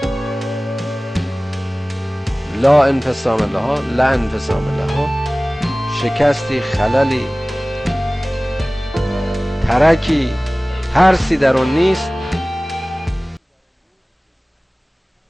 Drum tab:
RD |xxxxxxxxxxxx|xxxxxxxxxxxx|xxxxxxxxxxxx|
SD |--oo-----o--|---o-----o--|---o-----o--|
BD |o-----o----o|o-----o----o|o-----o----o|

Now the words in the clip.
لا انفسام لها لا انفسام لها شکستی خللی ترکی ترسی در اون نیست.